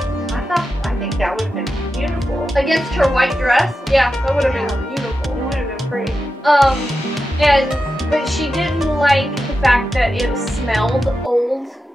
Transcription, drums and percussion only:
0.01 closed hi-hat
0.29 closed hi-hat
0.56 snare, closed hi-hat
0.84 kick, closed hi-hat
1.12 kick, closed hi-hat
1.39 closed hi-hat
1.67 snare, closed hi-hat, mid tom
1.94 closed hi-hat
2.08 mid tom
2.22 kick, closed hi-hat
2.49 closed hi-hat
2.77 snare, closed hi-hat
3.04 kick, closed hi-hat
3.32 kick, closed hi-hat
3.59 closed hi-hat
3.87 snare, closed hi-hat, mid tom
4.14 closed hi-hat
4.28 mid tom
4.42 closed hi-hat
4.69 closed hi-hat
4.97 snare, closed hi-hat
5.24 kick, closed hi-hat, mid tom
5.52 kick, closed hi-hat
5.79 closed hi-hat
6.07 kick, snare
6.62 kick, closed hi-hat, crash
6.89 closed hi-hat
7.17 snare, closed hi-hat
7.45 kick, closed hi-hat
7.72 kick, closed hi-hat
7.99 closed hi-hat
8.27 snare, closed hi-hat, mid tom
8.54 closed hi-hat
8.68 mid tom
8.82 closed hi-hat
9.09 closed hi-hat
9.37 snare, closed hi-hat
9.65 kick, closed hi-hat
9.92 kick, closed hi-hat
10.20 closed hi-hat
10.47 snare, closed hi-hat, mid tom
10.75 closed hi-hat
10.89 mid tom
11.02 kick, closed hi-hat

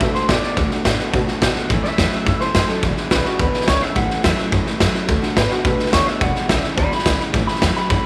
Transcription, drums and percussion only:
0.01 kick, snare
0.15 snare
0.29 kick, snare, hi-hat pedal
0.43 snare
0.57 kick, snare
0.71 snare
0.85 kick, snare, hi-hat pedal
0.99 snare
1.14 kick, snare
1.28 snare
1.42 kick, snare, hi-hat pedal
1.56 snare
1.70 kick, snare
1.85 snare
1.98 kick, snare, hi-hat pedal
2.12 snare
2.26 kick, snare
2.41 snare
2.55 kick, snare, hi-hat pedal
2.69 snare
2.83 kick, snare
2.97 snare
3.11 kick, snare, hi-hat pedal
3.25 snare
3.39 kick, snare
3.54 snare
3.61 snare
3.68 kick, snare, hi-hat pedal
3.82 snare
3.96 kick, snare
4.10 snare
4.24 kick, snare, hi-hat pedal
4.38 snare
4.52 kick, snare
4.67 snare
4.80 kick, snare, hi-hat pedal
4.95 snare
5.09 kick, snare
5.23 snare
5.37 kick, snare, hi-hat pedal
5.51 snare
5.65 kick, snare
5.79 snare
5.86 snare
5.93 kick, snare, hi-hat pedal
6.07 snare
6.21 kick, snare
6.36 snare
6.49 kick, snare, hi-hat pedal
6.64 snare
6.78 kick, snare
6.92 snare
6.99 snare
7.06 kick, snare, hi-hat pedal
7.20 snare
7.34 kick, snare
7.48 snare
7.55 snare
7.62 kick, snare, hi-hat pedal
7.76 snare
7.90 kick, snare

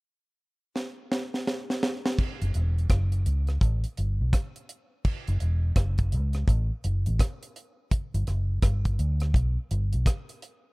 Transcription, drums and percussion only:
0.76 snare
1.12 snare
1.34 snare
1.47 snare
1.70 snare
1.83 snare
2.06 snare
2.18 kick, crash
2.42 closed hi-hat
2.54 closed hi-hat
2.78 closed hi-hat
2.90 kick, cross-stick, closed hi-hat
3.12 closed hi-hat
3.26 closed hi-hat
3.47 cross-stick, closed hi-hat
3.61 kick, closed hi-hat
3.84 closed hi-hat
3.97 closed hi-hat
4.33 kick, cross-stick, closed hi-hat
4.56 closed hi-hat
4.69 closed hi-hat
5.05 kick, crash
5.28 closed hi-hat
5.40 closed hi-hat
5.76 kick, cross-stick, closed hi-hat
5.98 kick, closed hi-hat
6.12 closed hi-hat
6.33 cross-stick, closed hi-hat
6.48 kick, closed hi-hat
6.84 closed hi-hat
7.06 closed hi-hat
7.19 kick, cross-stick, closed hi-hat
7.43 closed hi-hat
7.56 closed hi-hat
7.91 kick, closed hi-hat
8.14 closed hi-hat
8.27 cross-stick, closed hi-hat
8.62 kick, cross-stick, closed hi-hat
8.85 kick, closed hi-hat
8.99 closed hi-hat
9.20 cross-stick, closed hi-hat
9.34 kick, closed hi-hat
9.71 closed hi-hat
9.93 closed hi-hat
10.06 kick, cross-stick, closed hi-hat
10.29 closed hi-hat
10.42 closed hi-hat

